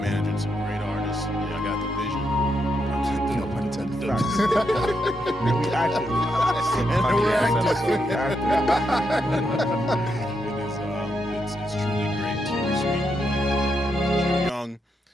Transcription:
Already playing: D#4 F#4
0.04 G#1 G#2 C4 D#4 G#4 F#5
0.40 G#3
0.74 D#4
1.10 G#4
1.46 D#4 C6
1.80 C4
2.13 C#2 C#3 C#4 F4 A#5
2.47 C#4
2.81 G#4 G#5
3.14 C#5
3.47 G#4
3.79 F4
4.11 A#1 A#2 C#6
4.43 A#3 C#4 F#4 A#4
4.76 A#1 A#2 F#4 C6
5.09 C#4 F#4 A#4
5.41 A#1 A#2 F#4 A#5
5.74 C#4 F#4 A#4
6.07 A#1 A#2 D#4 G4 A#4 C#6
6.41 A#3 D#4 G4 A#4
6.75 A#1 A#2 G4 C6
7.09 D#4 G4 A#4
7.43 A#1 A#2 G4 A#5
7.77 D#4 G4 A#4 G5
8.10 C2 C3 D#4 G#4 G#5
8.44 G#3
8.78 G#4
9.12 D#4
9.46 A#1 A#2 C#4 F4 C#5 A#5
9.82 C#4 F#4 C#5
10.19 G#1 G#2 D#4 G#4 C#5 F5
10.56 G#3
10.93 D#4 G#4 C#5 D#5 G#5
11.31 G#4 F#5
11.71 G#2 G#3 D#4 G#4 F5 G#5
11.79 G#2
11.88 G#2
11.96 G#2
12.03 G#2
12.09 G#2 D#4 C5 D#5
12.18 G#2
12.27 G#2 C#3
12.34 G#2 G#3
12.39 F4
12.43 A#3 C#5 A#5
12.47 C#2 G#3 C#4 F4 C#5
12.65 G#3 G#5
12.83 F3 F5
13.01 F#3 F#5
13.19 G#3 C#4 F4 C#5 G#5
13.91 F3 G#3 C#4 F4 G#4 C#5 F5
14.29 F#4

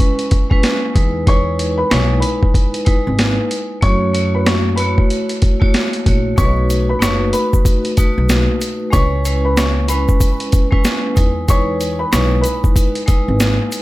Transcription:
Already playing: G#3 C#4 E4 B4 B5
0.00 closed hi-hat
0.19 closed hi-hat
0.31 kick, closed hi-hat
0.50 G#3 C#4 E4 B4, kick
0.63 snare, closed hi-hat
0.94 E2 G#3 D#4 E4 B4, kick, closed hi-hat
1.27 G#3 D#4 E4 B4 C#5 C#6, kick, closed hi-hat
1.59 closed hi-hat
1.78 B4 B5
1.90 B1 G#3 D#4 E4 B4 C#5 C#6, snare, closed hi-hat
2.20 B4 B5, closed hi-hat
2.43 kick
2.54 kick, closed hi-hat
2.74 closed hi-hat
2.85 G#3 D#4 E4 B4, kick, closed hi-hat
3.07 G#1
3.19 snare, closed hi-hat
3.51 closed hi-hat
3.81 F#2 A3 E4 F#4 C#5 C#6, kick, closed hi-hat
4.13 A3 E4 F#4 C#5, closed hi-hat
4.35 B4 B5
4.46 C#5 C#6, snare, closed hi-hat
4.76 A3 E4 B4 B5, closed hi-hat
4.80 F#4 C#5
4.98 kick
5.10 closed hi-hat
5.29 closed hi-hat
5.42 kick, closed hi-hat
5.60 A3 E4 F#4 C#5, kick
5.74 snare, closed hi-hat
5.93 closed hi-hat
6.06 A#1 A3 E4 F#4 C#5, kick, closed hi-hat
6.36 B1 A3 D#4 F#4 B4 C#5 C#6, kick, closed hi-hat, shaker
6.70 closed hi-hat, shaker
6.89 B4 B5
6.99 F#1 A3 D#4 F#4 B4 C#5 C#6, snare, closed hi-hat, shaker
7.33 B4 B5, closed hi-hat, shaker
7.53 kick, shaker
7.65 kick, closed hi-hat, shaker
7.85 closed hi-hat
7.97 A3 D#4 F#4 B4, kick, closed hi-hat, shaker
8.18 B1
8.29 snare, closed hi-hat, shaker
8.61 closed hi-hat, shaker
8.91 C#2 G#3 C#4 E4 B4 C#5 C#6, kick, closed hi-hat, shaker
9.25 G#3 C#4 E4 B4, closed hi-hat, shaker
9.45 B4 B5
9.57 C#5 C#6, snare, closed hi-hat, shaker
9.88 G#3 C#4 E4 B4 B5, closed hi-hat, shaker
10.08 kick, shaker
10.20 kick, closed hi-hat, shaker
10.40 closed hi-hat
10.52 kick, closed hi-hat, shaker
10.71 G#3 C#4 E4 B4, kick
10.84 snare, closed hi-hat, shaker
11.15 E2 G#3 D#4 E4 B4, kick, closed hi-hat, shaker
11.48 G#3 D#4 E4 B4 C#5 C#6, kick, closed hi-hat, shaker
11.80 closed hi-hat, shaker
11.99 B4 B5
12.12 B1 G#3 D#4 E4 B4 C#5 C#6, snare, closed hi-hat, shaker
12.41 B4 B5, closed hi-hat, shaker
12.64 kick, shaker
12.76 kick, closed hi-hat, shaker
12.95 closed hi-hat
13.06 G#3 D#4 E4 B4, kick, closed hi-hat, shaker
13.28 G#1
13.40 snare, closed hi-hat, shaker
13.72 closed hi-hat, shaker

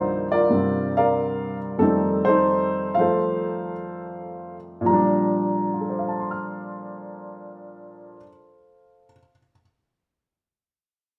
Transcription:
Already playing: C2 G2 D#3 F3 A#3 D4 D#4 F4 C5 D5
0.32 F4 A#4 D5
0.49 G2 C3 G3 C4
0.97 A#4 D5 F5
1.78 F2 D#3 G3 C4 D#4 A4
1.82 A3
2.25 D#4 A4 C5
2.95 F3 F5
2.99 A3 A4 C5
4.81 A#2 F3
4.86 G3 A#5
4.93 D4
5.74 F4
5.81 A4
5.89 C5
5.99 F5
6.08 A5
6.19 C6
6.31 F6

